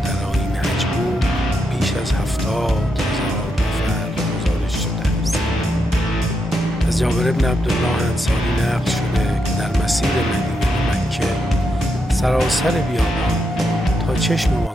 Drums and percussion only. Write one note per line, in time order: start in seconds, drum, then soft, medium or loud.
0.05 closed hi-hat loud
0.34 kick medium
0.34 closed hi-hat medium
0.64 snare loud
0.64 closed hi-hat medium
0.93 closed hi-hat medium
1.22 kick medium
1.22 closed hi-hat medium
1.52 closed hi-hat medium
1.81 snare loud
1.81 closed hi-hat medium
2.10 kick medium
2.10 closed hi-hat medium
2.39 closed hi-hat medium
2.68 kick medium
2.68 closed hi-hat medium
2.98 snare loud
2.98 closed hi-hat medium
3.29 closed hi-hat medium
3.58 kick loud
3.58 closed hi-hat medium
3.88 closed hi-hat medium
4.17 snare medium
4.17 closed hi-hat medium
4.46 kick medium
4.46 closed hi-hat medium
4.75 closed hi-hat medium
5.04 kick medium
5.04 closed hi-hat medium
5.34 snare loud
5.34 closed hi-hat medium
5.63 closed hi-hat medium
5.92 kick loud
5.92 closed hi-hat loud
6.21 closed hi-hat medium
6.51 snare medium
6.51 closed hi-hat medium
6.81 kick medium
6.81 closed hi-hat medium
7.11 closed hi-hat medium
7.40 kick medium
7.40 closed hi-hat medium
7.69 snare loud
7.69 closed hi-hat medium
7.99 closed hi-hat medium
8.28 kick loud
8.28 closed hi-hat medium
8.57 closed hi-hat medium
8.86 snare medium
8.86 closed hi-hat medium
9.16 kick medium
9.16 closed hi-hat medium
9.45 closed hi-hat medium
9.74 kick medium
9.74 closed hi-hat medium
10.03 snare loud
10.03 closed hi-hat loud
10.33 closed hi-hat medium
10.62 kick loud
10.62 closed hi-hat loud
10.92 closed hi-hat medium
11.21 snare loud
11.21 closed hi-hat medium
11.51 kick medium
11.51 closed hi-hat medium
11.81 closed hi-hat medium
12.11 kick medium
12.11 closed hi-hat medium
12.41 snare loud
12.41 closed hi-hat medium
12.70 closed hi-hat medium
12.99 kick loud
12.99 closed hi-hat medium
13.29 closed hi-hat medium
13.59 snare loud
13.59 closed hi-hat medium
13.87 kick medium
13.87 closed hi-hat medium
14.17 closed hi-hat medium
14.45 kick medium
14.45 closed hi-hat medium